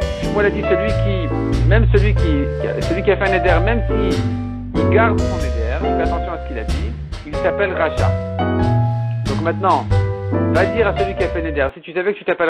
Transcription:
0.00 0.21 E2 medium
0.00 0.62 B4 medium
0.00 0.66 D5 medium
0.00 kick medium
0.00 ride medium
0.22 0.85 D2 medium
0.22 0.61 E3 soft
0.22 0.61 A3 soft
0.22 0.62 D4 soft
0.22 0.62 G4 soft
0.22 hi-hat pedal medium
0.63 1.49 C#5 medium
0.63 1.47 E5 loud
0.87 1.50 A1 medium
0.87 brush sweep soft
0.87 kick soft
0.87 snare soft
1.30 1.50 A#3 medium
1.30 1.50 C#4 soft
1.30 1.50 E4 soft
1.30 1.50 G4 medium
1.52 2.15 A#1 medium
1.52 kick soft
1.52 snare soft
1.52 hi-hat pedal soft
1.96 snare soft
2.16 2.79 D2 medium
2.16 2.58 A4 medium
2.16 2.60 C5 medium
2.16 brush sweep soft
2.16 kick soft
2.16 snare soft
2.60 2.81 B4 medium
2.60 2.80 D5 medium
2.81 3.43 B1 medium
2.81 3.22 E5 medium
2.81 kick soft
2.81 snare medium
2.81 hi-hat pedal medium
2.85 3.23 C5 medium
3.25 3.46 D5 medium
3.25 3.47 F5 medium
3.25 snare soft
3.46 4.08 A1 medium
3.46 4.50 G5 medium
3.46 brush sweep soft
3.46 kick soft
3.46 snare soft
3.50 4.51 D5 medium
3.89 4.08 G3 medium
3.89 4.09 C4 soft
3.89 4.09 F4 soft
3.89 4.09 A4 medium
4.10 4.73 G1 medium
4.10 kick soft
4.10 snare soft
4.10 hi-hat pedal medium
4.74 5.38 F#1 medium
4.74 5.13 F#3 medium
4.74 5.13 B3 soft
4.74 5.14 E4 soft
4.74 5.14 A4 medium
4.74 4.87 C#5 medium
4.74 brush sweep soft
4.74 kick soft
4.74 snare soft
5.18 5.80 B4 medium
5.18 5.85 D#5 medium
5.18 kick medium
5.18 ride medium
5.39 6.02 C#2 medium
5.39 hi-hat pedal medium
5.81 6.01 G3 medium
5.81 6.01 C4 medium
5.81 6.02 F4 soft
5.81 6.02 A4 medium
5.81 6.65 F5 medium
5.86 6.66 C5 medium
6.04 6.66 C2 medium
6.04 brush sweep soft
6.04 kick soft
6.04 snare soft
6.68 7.08 D2 medium
6.68 kick soft
6.68 snare soft
6.68 hi-hat pedal medium
7.11 muted upright bass stroke soft
7.11 snare soft
7.33 7.95 E2 medium
7.33 7.73 G#4 medium
7.33 7.77 C#5 medium
7.33 brush sweep soft
7.33 kick soft
7.33 snare soft
7.75 7.96 B4 medium
7.75 7.98 D#5 medium
7.97 8.60 F#2 medium
7.97 8.38 B4 medium
7.97 8.41 E5 medium
7.97 kick soft
7.97 snare soft
7.97 hi-hat pedal medium
8.39 8.59 F#3 medium
8.39 8.59 B3 medium
8.39 8.60 E4 soft
8.39 8.60 G#4 medium
8.39 8.61 D#5 medium
8.39 8.62 F#5 medium
8.59 9.24 A#2 medium
8.59 9.65 E5 medium
8.59 9.64 G#5 medium
8.59 brush sweep soft
8.59 kick soft
8.59 snare soft
9.25 9.88 G#2 medium
9.25 kick soft
9.25 snare soft
9.25 hi-hat pedal medium
9.69 snare soft
9.90 10.53 G2 medium
9.90 10.31 G4 medium
9.90 10.34 B4 medium
9.90 brush sweep soft
9.90 kick soft
9.90 snare soft
10.31 10.52 F3 medium
10.31 10.52 A3 medium
10.31 10.52 B3 soft
10.31 10.53 E4 medium
10.31 10.54 D5 medium
10.35 10.54 B4 medium
10.55 10.76 F2 medium
10.55 10.95 B4 medium
10.55 10.95 E5 medium
10.55 kick soft
10.55 snare medium
10.55 hi-hat pedal medium
10.76 10.97 D2 medium
10.96 11.18 B1 medium
10.96 11.03 D5 medium
10.96 11.01 F5 medium
10.96 snare soft
11.17 11.69 D2 medium
11.17 11.69 B4 medium
11.17 11.69 D5 medium
11.17 brush sweep soft
11.17 kick soft
11.17 snare soft

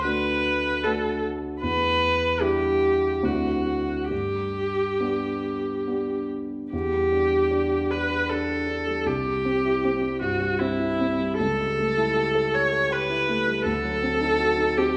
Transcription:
0.00 1.65 D2 soft
0.00 0.85 B4 medium
0.04 0.80 A3 soft
0.04 0.80 D4 soft
0.04 0.80 F#4 soft
0.84 1.58 A3 soft
0.84 1.58 D4 soft
0.84 1.58 F#4 soft
0.84 1.23 A4 medium
1.61 2.38 E2 soft
1.61 2.42 B4 medium
2.40 3.18 G3 soft
2.40 3.19 D4 soft
2.40 3.19 E4 soft
2.40 3.26 G4 medium
3.22 4.08 D2 soft
3.22 4.07 C4 soft
3.22 4.07 D4 soft
3.22 4.07 E4 soft
3.22 4.10 F#4 soft
4.10 4.97 G2 soft
4.10 6.27 G4 medium
5.00 5.83 B3 soft
5.00 5.84 D4 soft
5.00 5.84 G4 soft
5.87 6.69 B3 soft
5.87 6.69 D4 soft
5.87 6.69 G4 soft
6.73 9.03 E2 soft
6.73 7.92 G4 medium
6.93 7.24 G3 soft
7.12 7.44 D4 soft
7.31 7.63 G4 soft
7.51 7.83 D4 soft
7.71 8.03 G4 soft
7.90 8.22 D4 soft
7.90 8.31 B4 medium
8.10 8.41 G4 soft
8.29 8.61 D4 soft
8.29 9.08 A4 medium
8.49 8.79 G4 soft
8.67 8.98 D4 soft
8.87 9.06 G3 soft
9.06 11.35 C2 soft
9.06 10.21 G4 medium
9.25 9.56 G3 soft
9.45 9.76 C4 soft
9.65 9.95 E4 soft
9.85 10.14 C4 soft
10.02 10.32 G3 soft
10.22 10.52 G2 soft
10.22 10.60 F#4 medium
10.40 10.71 G3 soft
10.59 10.92 C4 soft
10.59 11.38 E4 medium
10.79 11.12 E4 soft
11.00 11.32 C4 soft
11.19 11.39 G3 soft
11.38 13.62 C#2 soft
11.38 12.56 A4 medium
11.59 11.90 G3 soft
11.79 12.09 A3 soft
11.97 12.28 E4 soft
12.16 12.46 G4 soft
12.35 12.65 A4 soft
12.54 12.83 G4 soft
12.54 12.94 C#5 medium
12.72 13.02 A4 soft
12.91 13.20 G4 soft
12.91 13.64 B4 medium
13.10 13.39 E4 soft
13.28 13.58 A3 soft
13.47 13.66 G3 soft
13.65 14.96 D2 soft
13.65 14.79 A4 medium
13.84 14.14 F#3 soft
14.03 14.33 C4 soft
14.20 14.51 D#4 soft
14.39 14.70 F#4 soft
14.58 14.89 D#4 soft
14.77 14.96 C4 soft
14.77 14.96 G4 medium

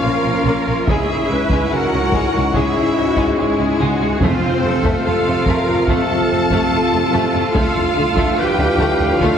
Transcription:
0.00 0.11 A#1 soft
0.00 0.84 A#2 medium
0.00 0.84 F3 medium
0.00 0.83 A#3 medium
0.00 0.83 C#4 medium
0.00 0.88 F4 medium
0.00 0.84 C#5 medium
0.00 0.87 F5 medium
0.05 0.13 A#3 soft
0.05 0.88 A#4 medium
0.24 0.32 A#1 soft
0.24 0.34 A#3 soft
0.24 0.33 C#4 soft
0.45 0.53 A#1 medium
0.45 0.66 A#3 medium
0.67 0.75 A#1 soft
0.67 0.77 A#3 soft
0.87 0.96 C#2 medium
0.87 4.17 G#2 medium
0.87 4.17 G#3 medium
0.87 1.08 G#3 medium
0.87 4.05 C#4 medium
0.87 4.05 E4 medium
0.87 1.70 E4 medium
0.87 1.30 G#4 medium
0.87 3.90 C#5 medium
0.87 1.69 E5 medium
0.87 taiko medium
1.30 1.38 C#2 soft
1.30 1.39 G#3 soft
1.30 1.39 C#4 soft
1.30 1.71 B4 medium
1.49 1.59 C#2 medium
1.49 1.71 G#3 medium
1.49 taiko medium
1.71 1.79 C#2 soft
1.71 1.81 G#3 soft
1.71 2.55 F#4 medium
1.71 2.55 A#4 medium
1.71 2.55 F#5 medium
1.92 2.00 C#2 soft
1.92 2.00 G#3 soft
1.92 2.01 C#4 soft
2.12 2.21 C#2 medium
2.12 2.33 G#3 medium
2.12 taiko medium
2.35 2.43 C#2 soft
2.35 2.43 G#3 soft
2.54 2.64 C#2 medium
2.54 2.75 G#3 medium
2.54 3.38 E4 medium
2.54 2.96 G#4 medium
2.54 3.38 E5 medium
2.54 taiko medium
2.76 2.84 C#2 soft
2.76 2.84 G#3 soft
2.96 3.04 C#2 soft
2.96 3.05 G#3 soft
2.96 3.04 C#4 soft
2.96 3.38 F#4 medium
3.16 3.26 C#2 medium
3.16 3.36 G#3 medium
3.16 taiko medium
3.36 3.46 C#2 soft
3.36 4.21 G#3 medium
3.36 3.47 G#3 medium
3.36 3.80 E4 medium
3.36 4.19 G#4 medium
3.58 3.66 C#2 soft
3.58 3.68 G#3 soft
3.58 3.68 C#4 soft
3.79 3.87 C#2 medium
3.79 3.99 G#3 medium
3.79 4.21 F#4 medium
4.00 4.08 C#2 soft
4.00 4.10 G#3 soft
4.20 4.29 F2 medium
4.20 5.42 F2 medium
4.20 7.37 C3 medium
4.20 7.37 F3 medium
4.20 4.41 A3 medium
4.20 5.05 C4 medium
4.20 7.51 C4 medium
4.20 7.51 F4 medium
4.20 4.62 F4 medium
4.20 5.05 C5 medium
4.20 7.50 F5 medium
4.20 taiko medium
4.62 4.70 F2 soft
4.62 4.72 A3 soft
4.62 4.73 C4 soft
4.62 5.04 A4 medium
4.83 4.92 F2 medium
4.83 5.04 A3 medium
4.83 taiko medium
5.05 5.13 F2 soft
5.05 5.14 A3 soft
5.05 5.86 F4 medium
5.05 5.46 A4 medium
5.05 5.88 F5 medium
5.26 5.34 F2 soft
5.26 5.36 A3 medium
5.26 5.36 C4 soft
5.46 5.54 F2 medium
5.46 5.67 A3 medium
5.46 5.88 A#4 medium
5.46 taiko medium
5.67 5.75 F2 medium
5.67 5.77 A3 soft
5.87 5.96 F2 medium
5.87 6.08 A3 medium
5.87 7.51 A4 medium
5.87 6.71 A4 medium
5.87 7.55 A5 loud
5.87 taiko medium
6.09 6.17 F2 soft
6.09 6.18 A3 medium
6.30 6.38 F2 soft
6.30 6.40 A3 medium
6.30 6.39 C4 medium
6.50 6.59 F2 medium
6.50 6.69 A3 medium
6.50 taiko medium
6.71 6.80 F2 soft
6.71 6.79 A3 medium
6.71 7.53 F4 medium
6.93 7.01 F2 medium
6.93 7.01 A3 medium
6.93 7.01 C4 medium
7.13 7.21 F2 medium
7.13 7.33 A3 medium
7.34 7.42 F2 soft
7.34 7.42 A3 medium
7.53 7.64 D2 medium
7.53 9.38 A2 medium
7.53 9.38 F3 medium
7.53 7.74 A3 medium
7.53 9.38 D4 medium
7.53 9.38 F4 medium
7.53 8.36 F4 medium
7.53 7.95 A4 medium
7.53 8.36 F5 loud
7.53 9.38 F5 medium
7.53 taiko loud
7.75 taiko low soft
7.96 8.05 D2 medium
7.96 8.04 A3 soft
7.96 8.05 D4 medium
7.96 8.37 A4 medium
8.16 8.25 D2 medium
8.16 8.36 A3 medium
8.16 taiko medium
8.37 8.47 D2 medium
8.37 8.45 A3 medium
8.37 9.21 G4 medium
8.37 9.21 B4 medium
8.37 9.21 G5 loud
8.58 8.68 D2 medium
8.58 8.67 A3 medium
8.58 8.66 D4 medium
8.58 taiko low soft
8.78 8.88 D2 medium
8.78 8.99 A3 medium
8.78 taiko medium
8.99 9.09 D2 medium
8.99 9.10 A3 medium
8.99 taiko low soft
9.20 9.30 D2 medium
9.20 9.38 A3 medium
9.20 9.38 F4 medium
9.20 9.38 A4 medium
9.20 9.38 F5 medium
9.20 taiko medium

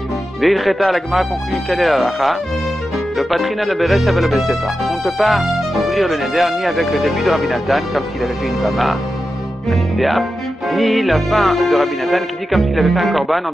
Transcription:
0.08 0.17 G3 soft
0.08 0.17 B3 soft
0.08 0.17 D4 soft
0.08 0.19 F4 medium
0.08 0.32 F4 soft
0.08 0.17 G4 soft
0.33 0.43 G4 medium
0.33 0.41 G4 medium
0.56 0.64 G3 soft
0.56 0.65 B3 soft
0.56 0.65 D4 soft
0.56 0.65 G4 soft
0.56 0.81 B4 medium
0.56 0.65 B4 soft
0.80 0.95 D#5 medium
0.80 0.86 D#5 medium
0.92 0.97 F5 soft
0.92 1.05 F5 soft
1.03 1.43 C2 medium
1.03 1.43 C3 medium
1.03 1.39 G5 medium
1.38 1.50 G#5 medium
1.50 1.59 G3 soft
1.50 1.58 C4 soft
1.50 1.59 D#4 soft
1.50 1.59 G4 soft
1.50 1.85 G5 medium
1.86 1.98 F5 medium
1.86 1.96 F5 medium
1.97 2.06 G3 soft
1.97 2.06 C4 soft
1.97 2.06 D#4 soft
1.97 2.06 G4 medium
1.97 2.36 D#5 medium
1.97 2.33 D#5 medium
2.33 2.44 D5 medium
2.33 2.45 D5 medium
2.44 2.84 D#2 medium
2.44 2.80 C5 medium
2.80 2.92 A#4 medium
2.80 2.86 A#4 medium
2.91 2.99 G3 medium
2.91 2.99 C4 medium
2.91 3.00 D#4 medium
2.91 3.00 G4 soft
2.91 2.99 G#4 medium
2.91 3.14 G#4 medium
3.14 3.22 A#4 medium
3.14 3.26 A#4 medium
3.38 3.46 G3 soft
3.38 3.47 C4 medium
3.38 3.46 D#4 soft
3.38 3.47 G4 soft
3.38 3.46 C5 medium
3.38 3.49 C5 medium
3.62 3.87 G#4 medium
3.62 3.70 G#4 medium
3.84 4.24 E1 medium
3.84 4.24 E2 medium
3.84 4.19 A#4 medium
3.84 4.20 A#4 medium
4.20 4.25 C5 medium
4.20 4.27 C5 medium
4.32 4.40 G3 medium
4.32 4.40 C4 medium
4.32 4.40 G4 medium
4.32 4.67 E5 medium
4.68 4.73 G#5 medium
4.79 4.87 G3 medium
4.79 4.88 C4 medium
4.79 4.88 C4 soft
4.79 4.87 G4 medium
4.79 5.26 G5 medium
5.26 5.66 F1 medium
5.26 5.66 F2 medium
5.26 5.62 F5 medium
5.62 5.74 D#5 medium
5.62 5.73 D#5 medium
5.73 5.83 F3 medium
5.73 5.82 G#3 medium
5.73 5.82 C4 medium
5.73 5.82 G#4 medium
5.73 6.08 D5 medium
5.73 6.12 D5 medium
6.09 6.21 D#5 medium
6.09 6.20 D#5 medium
6.20 6.29 F3 soft
6.20 6.29 G#3 medium
6.20 6.28 C4 medium
6.20 6.28 G#4 soft
6.20 6.67 F5 medium
6.67 7.61 F1 medium
6.67 7.62 F2 medium
6.67 7.61 F3 medium
6.67 7.61 G#3 medium
6.67 7.13 D4 medium
6.67 7.62 G#4 medium
6.67 7.03 D5 medium
6.67 7.04 D5 medium
7.04 7.16 C5 medium
7.04 7.10 C5 medium
7.16 7.66 C4 medium
7.16 7.52 A#4 medium
7.53 7.58 G#4 soft
7.53 7.60 G#4 medium
7.65 8.15 G1 medium
7.65 8.15 G2 medium
7.65 8.14 F3 soft
7.65 8.14 G#3 soft
7.65 8.15 B3 soft
7.65 8.13 G4 medium
7.65 8.02 G4 medium
8.02 8.15 B4 soft
8.02 8.09 B4 medium
8.14 9.42 C2 medium
8.14 9.42 C3 soft
8.14 9.44 D#3 soft
8.14 9.44 G3 soft
8.14 9.42 C4 medium
8.14 9.42 G4 soft
8.14 9.13 C5 medium
9.65 10.03 F1 medium
9.65 10.03 F2 medium
9.65 9.76 A#3 medium
9.65 9.88 A#3 medium
9.89 10.14 G#3 medium
9.89 10.00 G#3 soft
10.13 10.29 F3 soft
10.13 10.24 A#3 medium
10.13 10.37 A#3 medium
10.13 10.49 F4 medium
10.13 10.29 G#4 medium
10.13 10.49 G#4 medium
10.13 10.30 C5 medium
10.13 10.49 C5 medium
10.13 10.22 F5 medium
10.36 10.47 C4 medium
10.36 10.45 C4 medium
10.60 10.77 F3 medium
10.60 10.85 C#4 medium
10.60 10.98 F4 medium
10.60 10.77 G#4 medium
10.60 10.98 G#4 medium
10.60 10.98 C5 medium
10.60 10.78 C5 medium
10.60 10.71 F5 medium
10.85 11.10 C4 medium
10.85 10.97 C4 medium
11.10 11.49 G#1 medium
11.10 12.27 F4 medium
11.58 11.75 F3 medium
11.58 11.94 F4 medium
11.58 11.75 G#4 medium
11.58 11.95 G#4 medium
11.58 11.94 C5 medium
11.58 11.75 C5 medium
11.58 11.67 F5 medium
12.06 12.22 F3 medium
12.06 12.41 F4 medium
12.06 12.42 G#4 medium
12.06 12.23 G#4 medium
12.06 12.41 C5 medium
12.06 12.23 C5 medium
12.06 12.15 F5 medium
12.53 12.91 C#2 loud
12.53 12.91 C#2 medium
12.53 12.62 G#3 loud
12.53 12.65 G#3 medium
12.77 13.00 F3 medium
13.00 13.17 F3 medium
13.00 13.11 G3 medium
13.00 13.09 G3 medium
13.00 13.26 F4 medium
13.00 13.26 G#4 medium
13.00 13.16 G#4 medium
13.00 13.26 C5 medium
13.00 13.17 C5 medium
13.00 13.10 F5 medium

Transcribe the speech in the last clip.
Veilcheta, l'agma conclut, quelle est la Le patrina le besefa. On ne peut pas ouvrir le neder ni avec le début de Rabbi Nathan, comme s'il avait fait une bama, un isbeach, ni la fin de Rabbi Nathan qui dit comme s'il avait fait un korban en